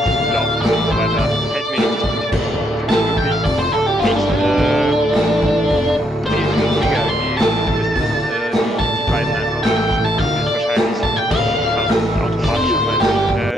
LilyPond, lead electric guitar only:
\new Staff \with { instrumentName = "Lead electric guitar" } { \time 4/4 \key d \minor \tempo 4 = 107 f''4 d''8 c''8 d''2 | r4 a''8 g''16 f''16 d''16 c''16 a'16 g'16 f'16 d'16 d'8~ | d'2~ d'8 r8 c''8 d''8 | g''16 a''16 c'''8 a''2 r8 a''8~ |
a''4 g''16 g''8 a''16 f''8 d''8 r8 a''16 g''16 | f''4 r4 d''16 c''8. g'8 r8 | }